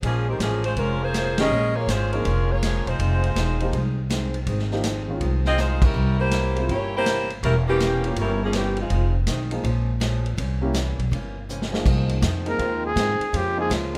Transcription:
0.02 upright bass A#1, steel-string acoustic guitar A#2 F3 G#3 C#4, saxophone section F3 A#3 C#4 G#4, kick, ride
0.28 saxophone section D#3 G#3 C4 G4
0.39 upright bass A1, steel-string acoustic guitar A#2 F3 G#3 C#4, saxophone section F3 A#3 C#4 G#4, snare, hi-hat pedal, ride
0.64 saxophone section G#3 C#4 F4 C5, ride
0.76 upright bass F1, steel-string acoustic guitar A#2 F3 G#3 C#4, saxophone section G#3 C#4 F4 A#4, kick, ride
1.02 saxophone section A#3 F4 G#4 C5
1.14 steel-string acoustic guitar A#2 F3 G#3 C#4, snare, hi-hat pedal, ride
1.38 grand piano D#3 G#3 C#4 G4, saxophone section C#4 G#4 A#4 D#5, snare, ride
1.50 upright bass A#1, steel-string acoustic guitar A#2 F3 G#3 C#4
1.75 saxophone section A#3 F4 G#4 C#5
1.87 upright bass G#1, steel-string acoustic guitar A#2 F3 G#3 C#4, saxophone section G#3 C#4 F4 C5, snare, hi-hat pedal, ride
2.12 grand piano F3 A#3 D#4 G#4, saxophone section G#3 C#4 F4 A#4, ride
2.25 upright bass F1, steel-string acoustic guitar A#2 F3 G#3 C#4, kick, ride
2.51 saxophone section A#3 F4 G#4 C#5
2.62 steel-string acoustic guitar A#2 F3 G#3 C#4, snare, hi-hat pedal, ride
2.86 upright bass E1, saxophone section G#3 D#4 F4 C5, ride
2.99 upright bass F1, steel-string acoustic guitar F2 D#3 G#3 C4, kick, ride
3.23 ride
3.36 upright bass E1, steel-string acoustic guitar F2 D#3 G#3 C4, snare, hi-hat pedal, ride
3.60 grand piano F3 A#3 D#4 G4, ride
3.73 upright bass C2, steel-string acoustic guitar F2 D#3 G#3 C4, kick, ride
4.10 steel-string acoustic guitar F2 D#3 G#3 C4, snare, hi-hat pedal, ride
4.34 ride
4.47 upright bass G#1, steel-string acoustic guitar F2 D#3 G#3 C4, kick, ride
4.59 snare
4.71 grand piano F3 A#3 D#4 G4, snare
4.83 steel-string acoustic guitar F2 D#3 G#3 C4, snare, hi-hat pedal, ride
5.08 grand piano D#3 G#3 C#4 F4
5.21 upright bass C2, steel-string acoustic guitar F2 D#3 G#3 C4, kick, ride
5.45 saxophone section C4 F4 G#4 D#5, snare
5.58 steel-string acoustic guitar F2 D#3 G#3 C4, saxophone section G#3 D#4 F4 C5, snare, hi-hat pedal
5.82 saxophone section G3 C#4 E4 A#4, kick, crash
5.94 upright bass C2, steel-string acoustic guitar C3 E3 A#3 C#4
6.19 saxophone section A#3 E4 G4 C5
6.31 steel-string acoustic guitar C3 E3 A#3 C#4, snare, hi-hat pedal, ride
6.56 grand piano G#3 C4 E4 F4, ride
6.69 upright bass G1, steel-string acoustic guitar C3 E3 A#3 C#4, saxophone section A#3 E4 G4 C#5, kick, ride
6.96 saxophone section A#3 E4 G4 C5
7.05 steel-string acoustic guitar C3 E3 A#3 C#4, snare, hi-hat pedal, ride
7.30 ride
7.43 upright bass E1, steel-string acoustic guitar C3 E3 A#3 C#4, saxophone section G3 C#4 E4 A#4, kick, ride
7.67 saxophone section E3 A#3 C#4 G4
7.80 steel-string acoustic guitar C3 E3 A#3 C#4, snare, hi-hat pedal, ride
8.03 grand piano A#3 C#4 F4 G4, ride
8.16 upright bass G1, steel-string acoustic guitar C3 E3 A#3 C#4, saxophone section G3 C#4 E4, kick, ride
8.20 saxophone section A#4
8.44 saxophone section F3 A#3 C#4 G#4
8.53 steel-string acoustic guitar C3 E3 A#3 C#4, saxophone section E3 A#3 C#4 G4, snare, hi-hat pedal, ride
8.77 saxophone section G#3 D#4 F4, ride
8.81 saxophone section C4
8.90 upright bass F1, steel-string acoustic guitar F2 D#3 G#3 C4, kick, ride
9.27 upright bass B1, steel-string acoustic guitar F2 D#3 G#3 C4, snare, hi-hat pedal, ride
9.51 grand piano F3 A#3 D#4 G#4, ride
9.64 upright bass A#1, steel-string acoustic guitar A#2 F3 G#3 C#4, kick, ride
10.00 steel-string acoustic guitar A#2 F3 G#3 C#4, snare, hi-hat pedal, ride
10.26 ride
10.37 upright bass C2, steel-string acoustic guitar C3 E3 A#3 C#4, kick, ride
10.61 grand piano A#3 C#4 E4 G4
10.74 steel-string acoustic guitar C3 E3 A#3 C#4, snare, hi-hat pedal, ride
10.99 upright bass B1, ride
11.11 upright bass G1, steel-string acoustic guitar C3 E3 A#3 C#4, kick, ride
11.49 steel-string acoustic guitar C3 E3 A#3 C#4, hi-hat pedal
11.62 snare
11.71 grand piano F3 A#3 D#4 G#4, snare
11.85 upright bass C2, steel-string acoustic guitar F2 D#3 G#3 C4, kick, crash
12.09 ride
12.22 steel-string acoustic guitar F2 D#3 G#3 C4, upright bass F2, kick, snare, hi-hat pedal, ride
12.45 grand piano F3 A#3 D#4 G#4, trumpet A#4, ride
12.58 upright bass D#2, steel-string acoustic guitar F2 D#3 G#3 C4, trombone section D#3 G#3 C4 F4, kick, ride
12.85 trumpet G#4
12.96 steel-string acoustic guitar F2 D#3 G#3 C4, upright bass G#2, trombone section D#3 G#3 C4 F4, kick, snare, hi-hat pedal, ride
13.19 muted upright bass stroke, ride
13.32 upright bass F2, steel-string acoustic guitar A#2 F3 G#3 C#4, trombone section C#3 G#3 A#3 F4, kick, ride
13.37 trumpet G4
13.57 grand piano F3 A#3 D#4 G#4, trumpet G#4
13.69 upright bass C#2, steel-string acoustic guitar A#2 F3 G#3 C#4, kick, snare, hi-hat pedal, ride
13.93 grand piano F3 A#3 D#4 G#4

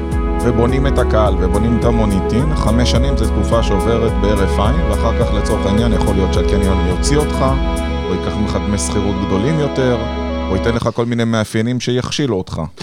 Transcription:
Already playing: detuned saw bass C#2, string quartet F#3 B3 E4 G#4, felt piano B3 G#4, soft synth lead G#4
0.00 felt piano E4
0.12 felt piano B3, soft synth lead G#4, kick, shaker
0.27 felt piano E4
0.40 felt piano B3, shaker
0.55 felt piano G#4
0.68 felt piano B3, soft synth lead F#4, kick, shaker
0.83 felt piano E4
0.97 felt piano B3, shaker
1.11 felt piano E4
1.26 felt piano B3, soft synth lead G#4, kick, shaker
1.40 felt piano G#4
1.54 felt piano B3, shaker
1.68 felt piano E4
1.82 felt piano B3, kick, shaker
1.97 felt piano E4
2.10 felt piano B3, shaker
2.25 felt piano G#4
2.39 felt piano B3, soft synth lead C#5, kick, shaker
2.53 felt piano E4
2.67 felt piano B3, shaker
2.81 felt piano E4
2.95 felt piano B3, kick, shaker
3.09 felt piano G#4
3.24 felt piano B3, shaker
3.37 felt piano E4
3.51 detuned saw bass C#2, felt piano B3, soft synth lead G#4, kick, shaker
3.66 felt piano G#4
3.80 felt piano B3, shaker
3.94 felt piano B4
4.08 felt piano B3, soft synth lead B4, kick, shaker
4.22 felt piano G#4
4.36 felt piano B3, shaker
4.50 felt piano G#4
4.64 felt piano B3, soft synth lead C#5, kick, shaker
4.78 felt piano B4
4.93 felt piano B3, soft synth lead B4, shaker
5.06 felt piano G#4
5.21 felt piano B3, soft synth lead C#5, kick, shaker
5.34 felt piano G#4
5.49 felt piano B3, shaker
5.63 felt piano B4, soft synth lead B4
5.77 felt piano B3, soft synth lead G#4, kick, shaker
5.92 felt piano G#4, shaker
6.06 felt piano B3, shaker
6.20 felt piano G#4
6.34 felt piano B3, kick, shaker
6.49 felt piano B4
6.63 felt piano B3, shaker
6.78 felt piano G#4
6.91 felt piano B3, kick, shaker
7.06 felt piano G#4
7.20 felt piano B3, shaker
7.34 felt piano E5, shaker
7.48 felt piano E4, kick, shaker
7.63 felt piano B3
7.77 felt piano B3, shaker
7.90 felt piano B4
8.04 detuned saw bass C#2, felt piano B3, soft synth lead G#4
8.19 felt piano E4
8.32 felt piano B3
8.47 felt piano G#4
8.60 felt piano B3, soft synth lead B4
8.75 felt piano E4
8.89 felt piano B3
9.03 felt piano E4
9.16 felt piano B3, soft synth lead C#5
9.31 felt piano G#4
9.45 felt piano B3
9.59 felt piano E4
9.73 felt piano B3, soft synth lead D#5
9.87 felt piano E4
10.02 felt piano B3
10.16 felt piano G#4
10.29 felt piano B3, soft synth lead C#5
10.45 felt piano E4
10.59 felt piano B3
10.73 felt piano E4

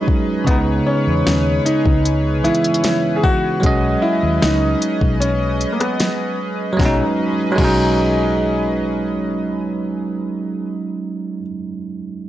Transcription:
Already playing: tine electric piano F#3 G#3 C#4 D#4, analog synth pad C#4 G#4 B4 D#5
0.08 kick
0.44 fingered electric bass C#2, tine electric piano C#3 G#3, grand piano B3, analog synth pad C#4 C#5, kick, closed hi-hat
0.49 tine electric piano B3 D#4
0.87 grand piano C#4
1.07 fingered electric bass E2
1.27 fingered electric bass D#2, synth pluck C#4, snare, closed hi-hat
1.66 grand piano D#4, closed hi-hat
1.85 fingered electric bass C#2, kick
2.05 closed hi-hat
2.44 tine electric piano E3 G#3 B3 E4, grand piano E4, closed hi-hat
2.55 closed hi-hat
2.64 closed hi-hat
2.74 closed hi-hat
2.84 snare, closed hi-hat
3.16 grand piano G#4
3.23 grand piano F#4, kick
3.60 fingered electric bass B1, tine electric piano F#3 G#3, analog synth pad D#5, kick, closed hi-hat
3.64 tine electric piano C#4 D#5
4.02 grand piano E4
4.23 fingered electric bass D#2
4.42 fingered electric bass C#2, grand piano D#4, snare, closed hi-hat
4.82 closed hi-hat
5.01 fingered electric bass B1, kick
5.20 grand piano C#4, closed hi-hat
5.61 closed hi-hat
5.72 grand piano A#3
5.80 grand piano B3, cross-stick, closed hi-hat
6.00 snare, closed hi-hat
6.73 tine electric piano F#3
6.77 fingered electric bass B1, grand piano F#3, tine electric piano G#3, synth pluck B3, analog synth pad C#4 G#4 B4 D#5, kick, snare
6.81 tine electric piano C#4
6.85 tine electric piano D#4
7.52 tine electric piano F#3
7.56 fingered electric bass B1, grand piano F#3, tine electric piano G#3, kick, crash
7.60 tine electric piano C#4
7.64 tine electric piano D#4

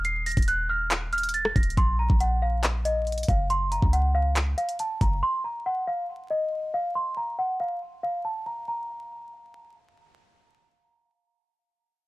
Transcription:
Already playing: 808-style bass D#1
0.05 celesta C7, closed hi-hat
0.26 celesta A#6, closed hi-hat, open hi-hat
0.32 closed hi-hat
0.37 808-style bass D#1, kick, closed hi-hat
0.42 closed hi-hat
0.48 celesta F#6, closed hi-hat
0.70 celesta F6
0.91 clap, closed hi-hat
1.13 celesta F6, closed hi-hat
1.18 closed hi-hat
1.23 closed hi-hat
1.29 closed hi-hat
1.34 celesta A6, closed hi-hat
1.45 cross-stick
1.56 808-style bass D#1, celesta A#6, kick, closed hi-hat
1.63 closed hi-hat
1.70 closed hi-hat
1.77 808-style bass A#1, celesta C6, kick, closed hi-hat
1.99 celesta A#5
2.10 808-style bass A#1, kick
2.20 celesta F#5, closed hi-hat
2.42 celesta F5
2.63 clap, closed hi-hat
2.85 celesta D#5, closed hi-hat
3.07 closed hi-hat
3.12 closed hi-hat
3.18 closed hi-hat
3.23 closed hi-hat
3.28 808-style bass F#1, celesta F5, kick, closed hi-hat
3.50 celesta C6, closed hi-hat
3.72 celesta A#5, closed hi-hat
3.82 808-style bass C#2, kick
3.93 celesta F#5, closed hi-hat
4.15 celesta F5
4.36 clap, closed hi-hat
4.58 celesta F5, closed hi-hat
4.69 closed hi-hat
4.79 celesta A5, closed hi-hat
5.01 808-style bass F#1, celesta A#5, kick, closed hi-hat
5.23 celesta C6
5.44 celesta A#5
5.66 celesta F#5
5.87 celesta F5
6.30 celesta D#5
6.74 celesta F5
6.95 celesta C6
7.17 celesta A#5
7.39 celesta F#5
7.60 celesta F5
8.03 celesta F5
8.25 celesta A5
8.46 celesta A#5
8.68 celesta A#5

